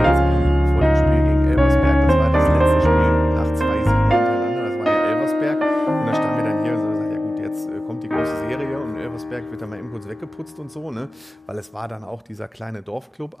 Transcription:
X:1
M:4/4
L:1/16
Q:"Swing 16ths" 1/4=119
K:Eb
V:1 name="Grand piano"
[Ff]4 z2 [Ee]6 [_D_d]2 [Dd]2 | [Cc]2 [Dd]2 [Cc]2 [B,B]6 [Cc]2 [B,B]2 | [Ff]6 [Ee]6 [Dd]4 | [Ee]12 z4 |
[EGBe]16- | [EGBe]16 |]
V:2 name="Grand piano"
[F,A,_D]6 z8 z2 | z2 [G,B,E]2 z12 | [B,Cd]12- [B,Cd]2 [E,CD]2 | z16 |
E,,16- | E,,16 |]
V:3 name="Fingered electric bass" clef=bass
_D,,3 D,,3 D,,2 D,,4 C,,2 D,,2 | E,,3 E,,3 E,,8 A,,,2 | z16 | z16 |
z16 | z16 |]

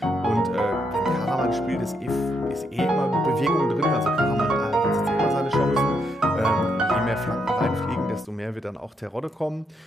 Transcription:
X:1
M:4/4
L:1/16
Q:"Swing" 1/4=174
K:F#
V:1 name="Grand piano"
[Ff]2 [Gg]2 [Aa]2 [Bfb]4 [Aa]2 [Bb]2 [Ff]2 | [Ee]16 | f [Gg]3 a [Aa]3 c' [Aa]3 [cc']2 [dd']2 | [ee']2 [dd']2 [cc']2 [Aea]4 [Gg]2 [Geg]4 |
[Bb]2 [cgc']6 [dd']2 [cac']4 [ff']2 | [dbd']6 [Bfb]8 z2 |]
V:2 name="Grand piano" clef=bass
[F,,,F,,]4 [C,F,A,]4 [B,,,B,,]4 [D,F,B,]4 | [=C,,=C,]4 [_G,=A,_E]4 [^C,,^C,]4 [^G,B,D]4 | [F,A]4 [D,F]4 [E,G]4 [D,F]4 | [C,,C,]4 [G,B,C]4 [G,,,G,,]4 [E,B,C]4 |
[C,,C,]4 [E,B,C]4 [F,,,F,,]4 [F,A,C]4 | [B,,,B,,]4 [F,B,D]4 [F,,,F,,]4 [F,B,D]4 |]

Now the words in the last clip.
Und äh, wenn Karaman spielt, ist eh, ist eh immer Bewegung drin. Also Karaman erarbeitet sich immer seine Chancen. Ähm, je mehr Flanken reinfliegen, desto mehr wird dann auch Terodde kommen.